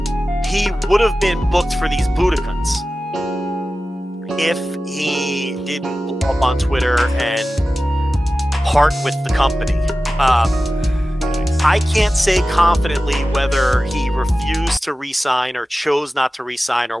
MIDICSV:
0, 0, Header, 1, 5, 480
1, 0, Start_track
1, 0, Tempo, 769231
1, 37, Time_signature, 4, 2, 24, 8
1, 9217, End_track
2, 0, Start_track
2, 0, Title_t, "Soft synth lead"
2, 0, Program_c, 0, 80
2, 41, Note_on_c, 0, 80, 107
2, 169, Note_off_c, 0, 80, 0
2, 173, Note_on_c, 0, 77, 91
2, 284, Note_on_c, 0, 78, 96
2, 293, Note_off_c, 0, 77, 0
2, 518, Note_off_c, 0, 78, 0
2, 522, Note_on_c, 0, 80, 109
2, 763, Note_on_c, 0, 83, 113
2, 772, Note_off_c, 0, 80, 0
2, 892, Note_on_c, 0, 80, 99
2, 902, Note_off_c, 0, 83, 0
2, 998, Note_off_c, 0, 80, 0
2, 1001, Note_on_c, 0, 78, 107
2, 1372, Note_on_c, 0, 82, 108
2, 1381, Note_off_c, 0, 78, 0
2, 1722, Note_on_c, 0, 80, 115
2, 1731, Note_off_c, 0, 82, 0
2, 2679, Note_off_c, 0, 80, 0
2, 4362, Note_on_c, 0, 73, 108
2, 4814, Note_off_c, 0, 73, 0
2, 4843, Note_on_c, 0, 82, 120
2, 5084, Note_on_c, 0, 80, 102
2, 5094, Note_off_c, 0, 82, 0
2, 5326, Note_on_c, 0, 77, 112
2, 5335, Note_off_c, 0, 80, 0
2, 5802, Note_off_c, 0, 77, 0
2, 5806, Note_on_c, 0, 75, 105
2, 6736, Note_off_c, 0, 75, 0
2, 8202, Note_on_c, 0, 73, 102
2, 8654, Note_off_c, 0, 73, 0
2, 8682, Note_on_c, 0, 82, 122
2, 8903, Note_off_c, 0, 82, 0
2, 8923, Note_on_c, 0, 80, 112
2, 9161, Note_on_c, 0, 78, 118
2, 9170, Note_off_c, 0, 80, 0
2, 9217, Note_off_c, 0, 78, 0
2, 9217, End_track
3, 0, Start_track
3, 0, Title_t, "FM electric piano"
3, 0, Program_c, 1, 5
3, 0, Control_c, 1, 64, 127
3, 0, Note_on_c, 1, 51, 72
3, 0, Note_on_c, 1, 58, 67
3, 0, Note_on_c, 1, 61, 65
3, 0, Note_on_c, 1, 63, 65
3, 0, Note_on_c, 1, 66, 69
3, 0, Note_on_c, 1, 68, 81
3, 595, Note_off_c, 1, 51, 0
3, 597, Note_off_c, 1, 58, 0
3, 598, Note_off_c, 1, 61, 0
3, 600, Note_off_c, 1, 63, 0
3, 602, Note_off_c, 1, 66, 0
3, 603, Note_off_c, 1, 68, 0
3, 756, Note_on_c, 1, 51, 73
3, 759, Note_on_c, 1, 58, 68
3, 761, Note_on_c, 1, 61, 68
3, 765, Note_on_c, 1, 65, 68
3, 768, Note_on_c, 1, 66, 66
3, 771, Note_on_c, 1, 68, 76
3, 1160, Note_off_c, 1, 51, 0
3, 1162, Note_off_c, 1, 58, 0
3, 1163, Note_off_c, 1, 61, 0
3, 1165, Note_off_c, 1, 65, 0
3, 1166, Note_off_c, 1, 66, 0
3, 1168, Note_off_c, 1, 68, 0
3, 1236, Note_on_c, 1, 51, 69
3, 1238, Note_on_c, 1, 58, 63
3, 1241, Note_on_c, 1, 61, 62
3, 1244, Note_on_c, 1, 65, 66
3, 1247, Note_on_c, 1, 66, 64
3, 1251, Note_on_c, 1, 70, 77
3, 1841, Note_off_c, 1, 51, 0
3, 1842, Note_off_c, 1, 58, 0
3, 1844, Note_off_c, 1, 61, 0
3, 1845, Note_off_c, 1, 65, 0
3, 1846, Note_off_c, 1, 66, 0
3, 1848, Note_off_c, 1, 70, 0
3, 1956, Note_on_c, 1, 54, 104
3, 1959, Note_on_c, 1, 61, 90
3, 1963, Note_on_c, 1, 65, 89
3, 1966, Control_c, 1, 64, 0
3, 1966, Note_on_c, 1, 68, 86
3, 1971, Note_on_c, 1, 70, 105
3, 2076, Control_c, 1, 64, 127
3, 2561, Note_off_c, 1, 54, 0
3, 2563, Note_off_c, 1, 61, 0
3, 2565, Note_off_c, 1, 65, 0
3, 2566, Note_off_c, 1, 68, 0
3, 2568, Note_off_c, 1, 70, 0
3, 2675, Note_on_c, 1, 54, 87
3, 2679, Note_on_c, 1, 61, 79
3, 2683, Note_on_c, 1, 65, 79
3, 2686, Note_on_c, 1, 68, 84
3, 2689, Note_on_c, 1, 73, 98
3, 3080, Note_off_c, 1, 54, 0
3, 3081, Note_off_c, 1, 61, 0
3, 3083, Note_off_c, 1, 65, 0
3, 3085, Note_off_c, 1, 68, 0
3, 3087, Note_off_c, 1, 73, 0
3, 3156, Note_on_c, 1, 54, 86
3, 3159, Note_on_c, 1, 61, 77
3, 3163, Note_on_c, 1, 65, 77
3, 3167, Note_on_c, 1, 68, 74
3, 3170, Note_on_c, 1, 69, 73
3, 3208, Note_off_c, 1, 69, 0
3, 3211, Note_on_c, 1, 70, 92
3, 3560, Note_off_c, 1, 54, 0
3, 3562, Note_off_c, 1, 61, 0
3, 3563, Note_off_c, 1, 65, 0
3, 3566, Note_off_c, 1, 68, 0
3, 3588, Note_off_c, 1, 70, 0
3, 3635, Note_on_c, 1, 54, 82
3, 3639, Note_on_c, 1, 61, 77
3, 3642, Note_on_c, 1, 65, 80
3, 3646, Note_on_c, 1, 68, 75
3, 3650, Note_on_c, 1, 70, 95
3, 3838, Note_off_c, 1, 54, 0
3, 3840, Note_off_c, 1, 61, 0
3, 3842, Note_off_c, 1, 65, 0
3, 3843, Note_off_c, 1, 68, 0
3, 3845, Note_off_c, 1, 70, 0
3, 3876, Note_on_c, 1, 49, 120
3, 3880, Note_on_c, 1, 61, 115
3, 3884, Note_on_c, 1, 63, 104
3, 3886, Control_c, 1, 64, 0
3, 3887, Note_on_c, 1, 65, 114
3, 3891, Note_on_c, 1, 71, 127
3, 3982, Control_c, 1, 64, 127
3, 4179, Note_off_c, 1, 49, 0
3, 4181, Note_off_c, 1, 61, 0
3, 4183, Note_off_c, 1, 63, 0
3, 4184, Note_off_c, 1, 65, 0
3, 4186, Note_off_c, 1, 71, 0
3, 4245, Note_on_c, 1, 49, 76
3, 4249, Note_on_c, 1, 61, 72
3, 4252, Note_on_c, 1, 63, 73
3, 4257, Note_on_c, 1, 65, 71
3, 4260, Note_on_c, 1, 71, 85
3, 4636, Note_off_c, 1, 49, 0
3, 4638, Note_off_c, 1, 61, 0
3, 4640, Note_off_c, 1, 63, 0
3, 4642, Note_off_c, 1, 65, 0
3, 4644, Note_off_c, 1, 71, 0
3, 4725, Note_on_c, 1, 49, 76
3, 4729, Note_on_c, 1, 61, 72
3, 4733, Note_on_c, 1, 63, 74
3, 4736, Note_on_c, 1, 65, 70
3, 4740, Note_on_c, 1, 70, 72
3, 4771, Note_off_c, 1, 70, 0
3, 4780, Note_on_c, 1, 71, 87
3, 5514, Note_off_c, 1, 49, 0
3, 5516, Note_off_c, 1, 61, 0
3, 5518, Note_off_c, 1, 63, 0
3, 5519, Note_off_c, 1, 65, 0
3, 5541, Note_off_c, 1, 71, 0
3, 5795, Note_on_c, 1, 51, 106
3, 5799, Note_on_c, 1, 63, 94
3, 5803, Note_on_c, 1, 65, 97
3, 5805, Control_c, 1, 64, 0
3, 5807, Note_on_c, 1, 66, 90
3, 5810, Note_on_c, 1, 73, 112
3, 5919, Control_c, 1, 64, 127
3, 6401, Note_off_c, 1, 51, 0
3, 6403, Note_off_c, 1, 63, 0
3, 6405, Note_off_c, 1, 65, 0
3, 6407, Note_off_c, 1, 66, 0
3, 6408, Note_off_c, 1, 73, 0
3, 6515, Note_on_c, 1, 51, 92
3, 6519, Note_on_c, 1, 63, 84
3, 6522, Note_on_c, 1, 65, 84
3, 6526, Note_on_c, 1, 66, 81
3, 6530, Note_on_c, 1, 73, 81
3, 6567, Note_off_c, 1, 73, 0
3, 6570, Note_on_c, 1, 75, 100
3, 6919, Note_off_c, 1, 51, 0
3, 6922, Note_off_c, 1, 63, 0
3, 6923, Note_off_c, 1, 65, 0
3, 6925, Note_off_c, 1, 66, 0
3, 6947, Note_off_c, 1, 75, 0
3, 6994, Note_on_c, 1, 51, 95
3, 6998, Note_on_c, 1, 63, 89
3, 7001, Note_on_c, 1, 77, 85
3, 7002, Note_on_c, 1, 80, 78
3, 7005, Note_on_c, 1, 66, 90
3, 7009, Note_on_c, 1, 73, 102
3, 7223, Note_off_c, 1, 80, 0
3, 7243, Note_on_c, 1, 78, 74
3, 7463, Note_off_c, 1, 78, 0
3, 7482, Note_on_c, 1, 75, 68
3, 7600, Note_off_c, 1, 51, 0
3, 7602, Note_off_c, 1, 63, 0
3, 7604, Note_off_c, 1, 77, 0
3, 7606, Note_off_c, 1, 66, 0
3, 7607, Note_off_c, 1, 73, 0
3, 7703, Note_off_c, 1, 75, 0
3, 7714, Note_on_c, 1, 56, 124
3, 7718, Note_on_c, 1, 63, 114
3, 7721, Note_on_c, 1, 66, 111
3, 7725, Control_c, 1, 64, 0
3, 7726, Note_on_c, 1, 70, 114
3, 7729, Note_on_c, 1, 71, 127
3, 7836, Control_c, 1, 64, 127
3, 8018, Note_off_c, 1, 56, 0
3, 8020, Note_off_c, 1, 63, 0
3, 8021, Note_off_c, 1, 66, 0
3, 8024, Note_off_c, 1, 70, 0
3, 8025, Note_off_c, 1, 71, 0
3, 8083, Note_on_c, 1, 56, 74
3, 8087, Note_on_c, 1, 63, 72
3, 8091, Note_on_c, 1, 66, 71
3, 8094, Note_on_c, 1, 70, 69
3, 8099, Note_on_c, 1, 71, 86
3, 8475, Note_off_c, 1, 56, 0
3, 8477, Note_off_c, 1, 63, 0
3, 8479, Note_off_c, 1, 66, 0
3, 8481, Note_off_c, 1, 70, 0
3, 8483, Note_off_c, 1, 71, 0
3, 8566, Note_on_c, 1, 56, 80
3, 8569, Note_on_c, 1, 63, 71
3, 8573, Note_on_c, 1, 66, 73
3, 8577, Note_on_c, 1, 70, 74
3, 8580, Note_on_c, 1, 71, 83
3, 9217, Note_off_c, 1, 56, 0
3, 9217, Note_off_c, 1, 63, 0
3, 9217, Note_off_c, 1, 66, 0
3, 9217, Note_off_c, 1, 70, 0
3, 9217, Note_off_c, 1, 71, 0
3, 9217, End_track
4, 0, Start_track
4, 0, Title_t, "808-style bass"
4, 0, Program_c, 2, 38
4, 0, Note_on_c, 2, 27, 105
4, 862, Note_off_c, 2, 27, 0
4, 888, Note_on_c, 2, 27, 100
4, 1224, Note_off_c, 2, 27, 0
4, 1239, Note_on_c, 2, 27, 100
4, 1362, Note_off_c, 2, 27, 0
4, 1368, Note_on_c, 2, 27, 108
4, 1610, Note_on_c, 2, 34, 97
4, 1620, Note_off_c, 2, 27, 0
4, 1713, Note_off_c, 2, 34, 0
4, 3879, Note_on_c, 2, 37, 108
4, 4109, Note_off_c, 2, 37, 0
4, 4119, Note_on_c, 2, 37, 103
4, 4473, Note_off_c, 2, 37, 0
4, 4729, Note_on_c, 2, 37, 110
4, 5064, Note_off_c, 2, 37, 0
4, 5079, Note_on_c, 2, 37, 106
4, 5433, Note_off_c, 2, 37, 0
4, 5449, Note_on_c, 2, 49, 107
4, 5784, Note_off_c, 2, 49, 0
4, 5799, Note_on_c, 2, 27, 107
4, 6029, Note_off_c, 2, 27, 0
4, 6039, Note_on_c, 2, 25, 103
4, 6409, Note_on_c, 2, 39, 93
4, 6419, Note_off_c, 2, 25, 0
4, 6513, Note_off_c, 2, 39, 0
4, 6519, Note_on_c, 2, 27, 102
4, 6749, Note_off_c, 2, 27, 0
4, 6759, Note_on_c, 2, 27, 103
4, 7130, Note_on_c, 2, 39, 103
4, 7139, Note_off_c, 2, 27, 0
4, 7461, Note_off_c, 2, 39, 0
4, 7478, Note_on_c, 2, 27, 109
4, 7708, Note_off_c, 2, 27, 0
4, 7718, Note_on_c, 2, 32, 116
4, 7948, Note_off_c, 2, 32, 0
4, 7958, Note_on_c, 2, 32, 108
4, 8543, Note_off_c, 2, 32, 0
4, 8567, Note_on_c, 2, 32, 102
4, 8903, Note_off_c, 2, 32, 0
4, 8918, Note_on_c, 2, 32, 103
4, 9217, Note_off_c, 2, 32, 0
4, 9217, End_track
5, 0, Start_track
5, 0, Title_t, "Drums"
5, 36, Note_on_c, 9, 42, 72
5, 99, Note_off_c, 9, 42, 0
5, 276, Note_on_c, 9, 42, 62
5, 339, Note_off_c, 9, 42, 0
5, 412, Note_on_c, 9, 37, 102
5, 474, Note_off_c, 9, 37, 0
5, 511, Note_on_c, 9, 42, 77
5, 521, Note_on_c, 9, 37, 104
5, 573, Note_off_c, 9, 42, 0
5, 584, Note_off_c, 9, 37, 0
5, 758, Note_on_c, 9, 42, 71
5, 820, Note_off_c, 9, 42, 0
5, 886, Note_on_c, 9, 36, 94
5, 949, Note_off_c, 9, 36, 0
5, 1002, Note_on_c, 9, 42, 69
5, 1064, Note_off_c, 9, 42, 0
5, 1237, Note_on_c, 9, 36, 99
5, 1240, Note_on_c, 9, 42, 61
5, 1299, Note_off_c, 9, 36, 0
5, 1302, Note_off_c, 9, 42, 0
5, 1366, Note_on_c, 9, 36, 92
5, 1429, Note_off_c, 9, 36, 0
5, 1476, Note_on_c, 9, 42, 78
5, 1484, Note_on_c, 9, 37, 117
5, 1538, Note_off_c, 9, 42, 0
5, 1547, Note_off_c, 9, 37, 0
5, 1715, Note_on_c, 9, 42, 76
5, 1777, Note_off_c, 9, 42, 0
5, 3876, Note_on_c, 9, 42, 70
5, 3877, Note_on_c, 9, 36, 100
5, 3939, Note_off_c, 9, 36, 0
5, 3939, Note_off_c, 9, 42, 0
5, 4007, Note_on_c, 9, 42, 51
5, 4069, Note_off_c, 9, 42, 0
5, 4116, Note_on_c, 9, 42, 66
5, 4117, Note_on_c, 9, 36, 101
5, 4178, Note_off_c, 9, 42, 0
5, 4179, Note_off_c, 9, 36, 0
5, 4245, Note_on_c, 9, 42, 61
5, 4253, Note_on_c, 9, 37, 98
5, 4307, Note_off_c, 9, 42, 0
5, 4315, Note_off_c, 9, 37, 0
5, 4352, Note_on_c, 9, 42, 76
5, 4362, Note_on_c, 9, 39, 108
5, 4414, Note_off_c, 9, 42, 0
5, 4424, Note_off_c, 9, 39, 0
5, 4492, Note_on_c, 9, 42, 49
5, 4494, Note_on_c, 9, 37, 68
5, 4554, Note_off_c, 9, 42, 0
5, 4556, Note_off_c, 9, 37, 0
5, 4599, Note_on_c, 9, 46, 54
5, 4661, Note_off_c, 9, 46, 0
5, 4727, Note_on_c, 9, 36, 103
5, 4728, Note_on_c, 9, 42, 55
5, 4789, Note_off_c, 9, 36, 0
5, 4791, Note_off_c, 9, 42, 0
5, 4843, Note_on_c, 9, 42, 73
5, 4905, Note_off_c, 9, 42, 0
5, 5077, Note_on_c, 9, 36, 101
5, 5077, Note_on_c, 9, 42, 38
5, 5139, Note_off_c, 9, 42, 0
5, 5140, Note_off_c, 9, 36, 0
5, 5157, Note_on_c, 9, 42, 51
5, 5220, Note_off_c, 9, 42, 0
5, 5238, Note_on_c, 9, 42, 68
5, 5300, Note_off_c, 9, 42, 0
5, 5317, Note_on_c, 9, 42, 81
5, 5325, Note_on_c, 9, 39, 124
5, 5379, Note_off_c, 9, 42, 0
5, 5388, Note_off_c, 9, 39, 0
5, 5447, Note_on_c, 9, 36, 98
5, 5452, Note_on_c, 9, 42, 70
5, 5510, Note_off_c, 9, 36, 0
5, 5514, Note_off_c, 9, 42, 0
5, 5556, Note_on_c, 9, 46, 76
5, 5619, Note_off_c, 9, 46, 0
5, 5692, Note_on_c, 9, 42, 57
5, 5755, Note_off_c, 9, 42, 0
5, 5797, Note_on_c, 9, 36, 110
5, 5797, Note_on_c, 9, 42, 69
5, 5859, Note_off_c, 9, 42, 0
5, 5860, Note_off_c, 9, 36, 0
5, 5928, Note_on_c, 9, 42, 50
5, 5990, Note_off_c, 9, 42, 0
5, 6037, Note_on_c, 9, 36, 96
5, 6037, Note_on_c, 9, 42, 66
5, 6099, Note_off_c, 9, 42, 0
5, 6100, Note_off_c, 9, 36, 0
5, 6166, Note_on_c, 9, 42, 64
5, 6174, Note_on_c, 9, 37, 101
5, 6228, Note_off_c, 9, 42, 0
5, 6236, Note_off_c, 9, 37, 0
5, 6273, Note_on_c, 9, 42, 75
5, 6283, Note_on_c, 9, 39, 107
5, 6336, Note_off_c, 9, 42, 0
5, 6346, Note_off_c, 9, 39, 0
5, 6412, Note_on_c, 9, 42, 51
5, 6414, Note_on_c, 9, 37, 73
5, 6475, Note_off_c, 9, 42, 0
5, 6477, Note_off_c, 9, 37, 0
5, 6517, Note_on_c, 9, 36, 93
5, 6519, Note_on_c, 9, 46, 54
5, 6580, Note_off_c, 9, 36, 0
5, 6581, Note_off_c, 9, 46, 0
5, 6650, Note_on_c, 9, 42, 56
5, 6712, Note_off_c, 9, 42, 0
5, 6757, Note_on_c, 9, 36, 89
5, 6763, Note_on_c, 9, 42, 72
5, 6819, Note_off_c, 9, 36, 0
5, 6825, Note_off_c, 9, 42, 0
5, 6997, Note_on_c, 9, 42, 37
5, 7060, Note_off_c, 9, 42, 0
5, 7077, Note_on_c, 9, 42, 51
5, 7139, Note_off_c, 9, 42, 0
5, 7157, Note_on_c, 9, 42, 65
5, 7219, Note_off_c, 9, 42, 0
5, 7235, Note_on_c, 9, 42, 81
5, 7244, Note_on_c, 9, 39, 114
5, 7297, Note_off_c, 9, 42, 0
5, 7306, Note_off_c, 9, 39, 0
5, 7369, Note_on_c, 9, 42, 71
5, 7432, Note_off_c, 9, 42, 0
5, 7474, Note_on_c, 9, 46, 83
5, 7476, Note_on_c, 9, 36, 104
5, 7537, Note_off_c, 9, 46, 0
5, 7539, Note_off_c, 9, 36, 0
5, 7610, Note_on_c, 9, 42, 60
5, 7672, Note_off_c, 9, 42, 0
5, 7714, Note_on_c, 9, 42, 73
5, 7716, Note_on_c, 9, 36, 102
5, 7777, Note_off_c, 9, 42, 0
5, 7778, Note_off_c, 9, 36, 0
5, 7845, Note_on_c, 9, 42, 52
5, 7907, Note_off_c, 9, 42, 0
5, 7955, Note_on_c, 9, 42, 63
5, 7956, Note_on_c, 9, 36, 100
5, 8017, Note_off_c, 9, 42, 0
5, 8018, Note_off_c, 9, 36, 0
5, 8083, Note_on_c, 9, 42, 65
5, 8091, Note_on_c, 9, 37, 106
5, 8145, Note_off_c, 9, 42, 0
5, 8153, Note_off_c, 9, 37, 0
5, 8190, Note_on_c, 9, 42, 75
5, 8200, Note_on_c, 9, 39, 115
5, 8252, Note_off_c, 9, 42, 0
5, 8263, Note_off_c, 9, 39, 0
5, 8329, Note_on_c, 9, 42, 52
5, 8331, Note_on_c, 9, 37, 73
5, 8392, Note_off_c, 9, 42, 0
5, 8394, Note_off_c, 9, 37, 0
5, 8436, Note_on_c, 9, 46, 55
5, 8499, Note_off_c, 9, 46, 0
5, 8565, Note_on_c, 9, 36, 97
5, 8566, Note_on_c, 9, 42, 52
5, 8628, Note_off_c, 9, 36, 0
5, 8629, Note_off_c, 9, 42, 0
5, 8680, Note_on_c, 9, 42, 68
5, 8743, Note_off_c, 9, 42, 0
5, 8915, Note_on_c, 9, 42, 38
5, 8916, Note_on_c, 9, 36, 95
5, 8978, Note_off_c, 9, 36, 0
5, 8978, Note_off_c, 9, 42, 0
5, 8995, Note_on_c, 9, 42, 50
5, 9057, Note_off_c, 9, 42, 0
5, 9076, Note_on_c, 9, 42, 64
5, 9138, Note_off_c, 9, 42, 0
5, 9154, Note_on_c, 9, 42, 74
5, 9163, Note_on_c, 9, 39, 123
5, 9217, Note_off_c, 9, 39, 0
5, 9217, Note_off_c, 9, 42, 0
5, 9217, End_track
0, 0, End_of_file